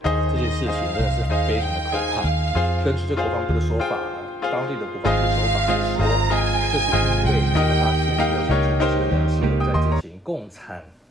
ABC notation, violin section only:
X:1
M:4/4
L:1/8
Q:"Swing 16ths" 1/4=96
K:Ab
V:1 name="Violin section"
z e f2 f g a f- | f z6 z | f3 b a3 g- | g4- g z3 |]